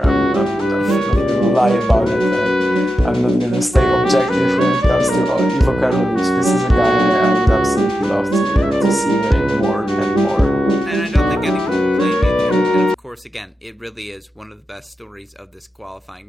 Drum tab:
SD |--ooo-oo-ooooo|-ooooooo-oooo-|--ooo-oo-ooooo|--o-o-oo-ooooo|
BD |o-------o-----|o-------o-----|o-------o-----|o-------o-----|

SD |--ooo-oo-ooooo|-oo-oooo--oooo|--ooo-oo-ooooo|
BD |o-------o-----|o-------o-----|o-------o-----|